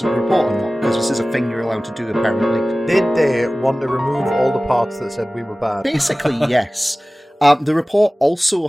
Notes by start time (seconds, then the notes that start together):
0.03 A#3 F4 G#4 C5 C#5
0.30 A#3 F4 G#4 C5 D#5
0.82 A#3 F4 G#4 C5 C#5
2.14 A#3 F4 G#4 C5 C#5
2.40 A#3 F4 G#4 C5 C#5
2.93 A#3 F4 G#4 C5 D#5
3.88 C#6
3.99 A#5
4.14 F5
4.20 G3 G4
4.25 A4 A#4
4.31 F5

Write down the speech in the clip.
of the report or not, because this is a thing you're allowed to do, apparently. Did they want to remove all the parts that said we were bad? Basically, yes. Um, the report also